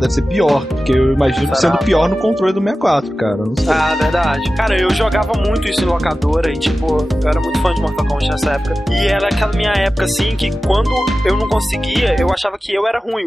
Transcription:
<<
  \new Staff \with { instrumentName = "Analog polysynth" } { \time 4/4 \key aes \lydian \tempo 4 = 136 bes'8 c''4 ees''4 g''4 d''8~ | d''2. r4 | r8 bes''4. aes''8 g''8 f''4 | ees''4 c''4 r2 |
r8 bes''4. aes''8 g''8 aes''4 | f''4 f''4 r2 | r8 c'''4. bes''8 aes''8 g''4 | }
  \new Staff \with { instrumentName = "Synth keys" } { \time 4/4 \key aes \lydian << { r1 | r1 | r1 | r2 \tuplet 3/2 { r8. f''16 f''8 } g''8 bes''8 |
r1 | r2. bes''8 g''8 | r1 | } \\ { <bes ees' g' bes'>8 r16 <bes ees' g' bes'>8 r16 <bes ees' g' bes'>8. r8 <bes ees' g' bes'>16 r16 <bes ees' g' bes'>8 r16 | <bes d' f' bes'>8 r16 <bes d' f' aes'>8 r16 <bes d' f' aes'>8. r8 <bes d' f' g'>16 r16 <bes d' f' bes'>8 r16 | <c' ees' aes' c''>8 r16 <c' ees' aes' c''>8 r16 <c' ees' aes' c''>8. r16 <c' ees' aes' c''>8. r16 <c' ees' aes' c''>16 r16 | <c' ees' g' bes'>8 r16 <c' ees' g' bes'>8 r16 <c' ees' g' c''>8. r16 <c' ees' g' bes'>8. r16 <c' ees' g' bes'>16 r16 |
<c' ees' aes' c''>8 r16 <c' ees' aes' d''>8 r16 <c' ees' aes' c''>8. r16 <c' ees' aes' c''>8. r16 <c' ees' aes' c''>16 r16 | <d' f' bes' d''>8 r16 <d' f' bes' d''>8 r16 <d' f' bes' d''>8. r16 <d' f' bes' d''>8. r16 <d' f' bes' d''>16 r16 | <c' ees' aes' c''>8 r16 <c' ees' aes' c''>8 r16 <c' ees' aes' c''>8. r16 <c' ees' aes' c''>8. r16 <c' ees' aes' c''>16 r16 | } >> }
  \new Staff \with { instrumentName = "Synth arpeggio sound" } { \time 4/4 \key aes \lydian r1 | r1 | ees''8 ees'8 c'8 aes8 r8 ees''8 ees'8 c'8 | g'8 ees'8 c'8 bes8 r8 g'8 ees'8 c'8 |
ees''8 ees'8 c'8 aes8 r8 ees''8 ees'8 c'8 | d''8 d'8 bes8 f8 r8 d''8 d'8 bes8 | ees''8 ees'8 c'8 aes8 r8 ees''8 ees'8 c'8 | }
  \new Staff \with { instrumentName = "Analog synth bass" } { \clef bass \time 4/4 \key aes \lydian ees,4 ees,8 ees,8 ees,8 ees,8 ees,8 aes,,8 | r1 | aes,,4 aes,,8 aes,,8 aes,,8 aes,,8 aes,,8 d,8 | ees,4 ees,8 ees,8 ees,8 ees,8 ees,8 g,,8 |
aes,,4 aes,,8 aes,,8 aes,,8 aes,,8 aes,,8 aes,,8 | bes,,4 bes,,8 bes,,8 bes,,8 bes,,8 bes,,8 g,,8 | aes,,4 aes,,8 aes,,8 aes,,8 aes,,8 aes,,8 d,8 | }
  \new DrumStaff \with { instrumentName = "Drums" } \drummode { \time 4/4 bd4 sn8 bd8 bd4 sn4 | <bd sn>4 r4 r4 r4 | <cymc hh bd>16 hh16 hh16 hh16 <hh bd sn>16 hh16 hh16 hh16 <hh bd>16 hh16 hh16 hh16 <hh bd sn>16 hh16 hh16 hh16 | <hh bd>16 hh16 hh16 hh16 <hh bd sn>16 hh16 hh16 hh16 <hh bd>16 hh16 hh16 hh16 <hh bd sn>16 hh16 hh16 hh16 |
<hh bd>16 hh16 hh16 hh16 <hh bd sn>16 hh16 hh16 hh16 <hh bd>16 hh16 hh16 hh16 <hh bd sn>16 hh16 hh16 hh16 | <hh bd>16 hh16 hh16 hh16 <hh bd sn>16 hh16 hh16 hh16 <hh bd>16 hh16 hh16 hh16 <hh bd sn>16 hh16 hho16 hh16 | <hh bd>16 hh16 hh16 hh16 <hh bd sn>16 hh16 hh16 hh16 <hh bd>16 hh16 hh16 hh16 <hh bd sn>16 hh16 hh16 hh16 | }
>>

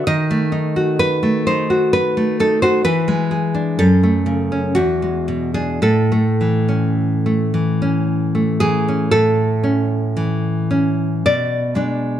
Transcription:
\new Staff \with { instrumentName = "Nylon-string guitar" } { \time 3/4 \key a \major \tempo 4 = 59 << { dis''4 b'8 c''8 b'8 a'16 c''16 | b'4 a'4 fis'8. gis'16 | a'2~ a'8 gis'8 | a'2 d''4 | } \\ { dis16 a16 dis'16 fis'8 a16 dis'16 fis'8 a16 dis'16 fis'16 | e16 gis16 gis'16 d'16 fis,16 a16 cis16 cis'16 e,16 gis16 b,16 d'16 | a,16 a16 e16 cis'8 a16 e16 cis'8 a16 e16 cis'16 | a,8 cis'8 e8 cis'8 b,8 <gis d'>8 | } >> }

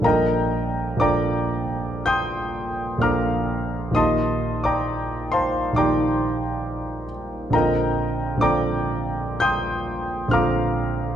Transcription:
<<
  \new Staff \with { instrumentName = "Grand piano" } { \time 4/4 \key bes \major \tempo 4 = 66 <bes' ees'' g'' bes''>4 <d'' g'' bes'' d'''>4 <g'' c''' ees''' g'''>4 <f'' bes'' d''' f'''>4 | <ees'' a'' c''' ees'''>8. <d'' g'' bes'' d'''>8. <c'' f'' a'' c'''>8 <d'' g'' bes'' d'''>4. r8 | <bes' ees'' g'' bes''>4 <d'' g'' bes'' d'''>4 <g'' c''' ees''' g'''>4 <f'' bes'' d''' f'''>4 | }
  \new Staff \with { instrumentName = "Grand piano" } { \time 4/4 \key bes \major <bes,, f bes d' a'>4 <bes,, f bes d' a'>2 <bes,, f bes d' a'>4 | <bes,, ees bes ees' g'>2 <bes,, ees bes ees' g'>2 | <bes,, d c' f' a'>4 <bes,, d c' f' a'>2 <bes,, d c' f' a'>4 | }
>>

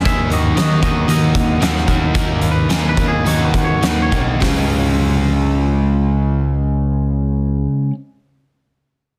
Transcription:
<<
  \new Staff \with { instrumentName = "Clean electric guitar" } { \time 4/4 \key des \major \tempo 4 = 100 <aes' fes''>8 <ges' ees''>8 <ges' ees''>8 <ges' ees''>8 ees''2 | \tuplet 3/2 { r4 ces''8 aes'8 ces''8 aes'8 des''8 ces''8 des''8 ces''8 des''4 } | r1 | r1 | }
  \new Staff \with { instrumentName = "Overdriven electric guitar" } { \time 4/4 \key des \major <ees bes ees'>4 <ees bes ees'>8 <ees bes ees'>8 <ees bes ees'>4 <ees bes ees'>8 <ees bes ees'>8 | <ees bes ees'>4 <ees bes ees'>8 <ees bes ees'>8 <ees bes ees'>4 <ees bes ees'>8 <ees bes ees'>8 | <des aes des'>1~ | <des aes des'>1 | }
  \new Staff \with { instrumentName = "Steel-string acoustic guitar" } { \time 4/4 \key des \major ees8 bes8 ees8 bes8 ges'8 bes8 des'8 bes8 | ees8 bes8 ees8 bes8 ges'8 bes8 des'8 bes8 | <des f aes des' f'>1~ | <des f aes des' f'>1 | }
  \new Staff \with { instrumentName = "Picked electric bass" } { \clef bass \time 4/4 \key des \major ees,8 ees,8 ees,8 ees,8 ees,8 ees,8 ees,8 ees,8 | ees,8 ees,8 ees,8 ees,8 ees,4 ees,8 ces,8 | des,1~ | des,1 | }
  \new DrumStaff \with { instrumentName = "Drums" } \drummode { \time 4/4 <hh bd>8 hh8 <hh sn>8 <hh bd>8 hh8 <hh bd>8 <hh sn>8 <hh bd>8 | <hh bd>8 hh8 <hh sn>8 <hh bd>8 hh8 <hh bd>8 <hh sn>8 <hh bd>8 | <hho bd sn>4 r4 r4 r4 | r4 r4 r4 r4 | }
>>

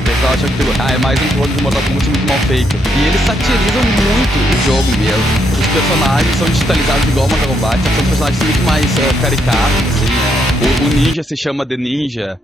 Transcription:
<<
  \new Staff \with { instrumentName = "Distorted electric guitar" } { \clef bass \time 4/4 \key b \minor \tempo 4 = 108 <b,, fis, b,>8 <b,, fis,>16 <b,, fis,>16 <d, a,>16 <b,, fis,>16 <b,, fis,>16 <b,, fis,>16 <b,, fis,>16 <b,, fis,>16 <b,, fis,>16 <b,, fis,>16 <g, d>16 <b,, fis,>16 <b,, fis,>16 <b,, fis,>16 | <b,, fis,>16 <b,, fis,>8 <b,, fis,>16 <fis, cis fis>8. <b,, fis,>16 <e, b, e>8 <g, d>16 <b,, fis,>16 <e, b, e>8 <g, d g>8 | <b,, fis,>16 <b,, fis,>8 <b,, fis,>16 <d, a, d>8 <b,, fis,>8 <g, d g>8. <b,, fis,>16 <b,, fis,>16 <b,, fis,>16 <b,, fis,>16 <b,, fis,>16 | <d, a, d>8 <b,, fis,>8 <cis, gis,>16 <b,, fis,>8 <b,, fis,>16 <a, e>16 <b,, fis,>8 <b,, fis,>16 <d, a,>16 <b,, fis,>16 <b,, fis,>16 <b,, fis,>16 |
<e, b,>16 <e, b,>8 <e, b,>16 <g, d g>8 <e, b,>8 <c g c'>8. <e, b,>16 <e, b,>16 <e, b,>16 <e, b,>16 <e, b,>16 | }
  \new Staff \with { instrumentName = "Distorted electric guitar" } { \clef bass \time 4/4 \key b \minor <b,, fis, b,>8 <b,, fis,>16 <b,, fis,>16 <d, a,>16 <b,, fis,>16 <b,, fis,>16 <b,, fis,>16 <b,, fis,>16 <b,, fis,>16 <b,, fis,>16 <b,, fis,>16 <g, d>16 <b,, fis,>16 <b,, fis,>16 <b,, fis,>16 | <b,, fis,>16 <b,, fis,>8 <b,, fis,>16 <fis, cis fis>8. <b,, fis,>16 <e, b, e>8 <g, d>16 <b,, fis,>16 <e, b, e>8 <g, d g>8 | <b,, fis,>16 <b,, fis,>8 <b,, fis,>16 <d, a, d>8 <b,, fis,>8 <g, d g>8. <b,, fis,>16 <b,, fis,>16 <b,, fis,>16 <b,, fis,>16 <b,, fis,>16 | <d, a, d>8 <b,, fis,>8 <cis, gis,>16 <b,, fis,>8 <b,, fis,>16 <a, e>16 <b,, fis,>8 <b,, fis,>16 <d, a,>16 <b,, fis,>16 <b,, fis,>16 <b,, fis,>16 |
<e, b,>16 <e, b,>8 <e, b,>16 <g, d g>8 <e, b,>8 <c g c'>8. <e, b,>16 <e, b,>16 <e, b,>16 <e, b,>16 <e, b,>16 | }
  \new Staff \with { instrumentName = "Distorted electric guitar" } { \clef bass \time 4/4 \key b \minor r1 | r1 | <b,, fis,>16 <b,, fis,>8 <b,, fis,>16 <d, a, d>8 <b,, fis,>8 <g, d g>8. <b,, fis,>16 <b,, fis,>16 <b,, fis,>16 <b,, fis,>16 <b,, fis,>16 | <d, a, d>8 <b,, fis,>8 <cis, gis,>16 <b,, fis,>8 <b,, fis,>16 <a, e>16 <b,, fis,>8 <b,, fis,>16 <d, a,>16 <b,, fis,>16 <b,, fis,>16 <b,, fis,>16 |
<e, b,>16 <e, b,>8 <e, b,>16 <g, d g>8 <e, b,>8 <c g c'>8. <e, b,>16 <e, b,>16 <e, b,>16 <e, b,>16 <e, b,>16 | }
  \new Staff \with { instrumentName = "Upright bass" } { \clef bass \time 4/4 \key b \minor b,,8 b,,16 b,,16 d,,16 b,,16 b,,16 b,,16 b,,16 b,,16 b,,16 b,,16 g,,16 b,,16 b,,16 b,,16 | b,,16 b,,8 b,,16 fis,,8. b,,16 e,,8 g,,16 b,,16 e,,8 g,,8 | b,,16 b,,8 b,,16 d,,8 b,,8 g,,8. b,,16 b,,16 b,,16 b,,16 b,,16 | d,,8 b,,8 cis,,16 b,,8 b,,16 a,,16 b,,8 b,,16 d,,16 b,,16 b,,16 b,,16 |
e,,16 e,,8 e,,16 g,,8 e,,8 c,8. e,,16 e,,16 e,,16 e,,16 e,,16 | }
  \new DrumStaff \with { instrumentName = "Drums" } \drummode { \time 4/4 <hho bd>8 bd16 bd16 <hho sn>16 bd16 <hho bd>16 bd16 <hho bd>16 bd16 <hho bd>16 bd16 <hho sn>16 bd16 <hho bd>16 bd16 | <hho bd>16 bd16 hho16 bd16 <hho sn>8 hho16 <bd sn>16 <hho bd>8 <hho bd>16 bd16 <hho sn>8 <hho bd>8 | <cymc bd>16 bd16 hho16 bd16 <hho sn>8 <hho bd>16 sn16 <hho bd>8 hho16 bd16 <hho sn>16 <bd sn>16 <hho bd>16 bd16 | <hho bd>8 <hho bd>8 <hho sn>16 bd16 hho16 bd16 <hho bd>16 bd16 hho16 bd16 <hho sn>16 bd16 <hho bd>16 bd16 |
<hho bd>16 bd16 hho16 bd16 <hho sn>8 <hho bd>16 sn16 <hho bd>8 hho16 bd16 <hho sn>16 bd16 <hho bd>16 bd16 | }
>>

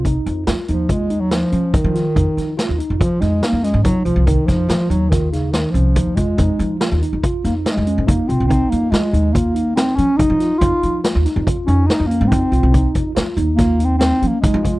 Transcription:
<<
  \new Staff \with { instrumentName = "Tine electric piano" } { \time 5/4 \key f \minor \tempo 4 = 142 ees'4 f'8 ees'8 f'8 ees'4 des'8 ees'8 f'8 | ees'4 f'8 ees'8 f'8 ees'4 des'8 ees'8 f'8 | ees'4 f'8 ees'8 f'8 ees'4 des'8 ees'8 f'8 | ees'4 f'8 ees'8 f'8 ees'4 des'8 ees'8 f'8 |
ees'4 f'8 ees'8 f'8 ees'4 des'8 ees'8 f'8 | ees'4 f'8 ees'8 f'8 ees'4 des'8 ees'8 f'8 | ees'4 f'8 ees'8 f'8 ees'4 des'8 ees'8 f'8 | }
  \new Staff \with { instrumentName = "Bass clarinet" } { \clef bass \time 5/4 \key f \minor r4. f8 \tuplet 3/2 { aes4 ges8 } f4 ees4~ | ees4. r8 f8 aes8 bes8 aes8 ges8 f8 | ees8 f4 ges8 ees8 des8 ees8 f4 aes8~ | aes4 r4. bes8 aes4 bes8 c'8 |
c'8 bes8 aes4 bes4 c'8 des'8 ees'4 | f'4 r4. des'8 ees'8 bes8 c'4~ | c'8 r4. \tuplet 3/2 { bes4 c'8 c'4 bes8 } aes4 | }
  \new Staff \with { instrumentName = "Upright bass" } { \clef bass \time 5/4 \key f \minor c,16 r16 f,8 f16 r16 ees,2 f16 r16 f16 f8 r16 | f,16 r16 f8. ees,16 r16 f,8 r16 f,8 r16 f,8 aes,16 f,16 r16 c,16 c,16~ | c,16 r16 f,8 f16 r16 ees,2 c,8 ees,8 f,8 | f,16 r16 f8. ees,16 r16 f,8 r16 f,8 r16 f,8 aes,16 f,16 r16 c,16 c,16~ |
c,16 r16 f,8 f16 r16 ees,2 f16 r16 f16 f8 r16 | f,16 r16 f8. ees,16 r16 f,8 r16 f,8 r16 f,8 aes,16 f,16 r16 c,16 c,16~ | c,16 r16 f,8 f16 r16 ees,2 f16 r16 f16 f8 r16 | }
  \new DrumStaff \with { instrumentName = "Drums" } \drummode { \time 5/4 <hh bd>8 hh8 <hh sn>8 hh8 <hh bd>8 hh8 <hh sn>8 hh8 <hh bd>8 <hh sn>8 | <hh bd>8 <hh sn>8 <hh sn>8 hh8 <hh bd>8 <hh sn>8 <hh sn>8 <hh sn>8 <hh bd>8 hh8 | <hh bd>8 <hh bd sn>8 <hh sn>8 hh8 <hh bd sn>8 <hh sn>8 <hh sn>8 hh8 <hh bd>8 <hh bd>8 | <hh bd>8 hh8 <hh sn>8 hh8 <hh bd>8 <hh sn>8 <hh sn>8 hh8 <hh bd>8 hh8 |
<hh bd>8 hh8 <hh sn>8 hh8 <hh bd>8 hh8 <hh sn>8 hh8 <hh bd>8 <hh sn>8 | <hh bd>8 hh8 <hh sn>8 <hh sn>8 <hh bd>8 hh8 <hh sn>8 hh8 <hh bd>8 hh8 | <hh bd>8 <hh bd>8 <hh sn>8 hh8 <hh bd sn>8 hh8 <hh sn>8 hh8 <hh bd>8 <hh bd>8 | }
>>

